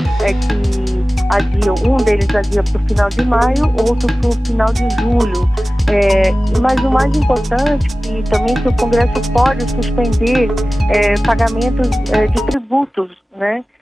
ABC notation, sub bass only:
X:1
M:4/4
L:1/8
Q:"Swing 16ths" 1/4=134
K:G#m
V:1 name="Sub bass" clef=bass
G,,,2 z G,,,4- G,,,- | G,,,3 G,,,4 G,,,- | G,,,2 z G,,,4- G,,,- | G,,,3 G,,,4- G,,, |
D,,,2 z D,,,4- D,,,- | D,,,3 D,,,4 F,,,- | F,,,2 z F,,,4- F,,, |]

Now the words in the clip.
é que adiam, um deles adia para o final de maio, outro para o final de julho. É, mas o mais importante que também que o Congresso pode suspender é, pagamentos é, de tributos, né?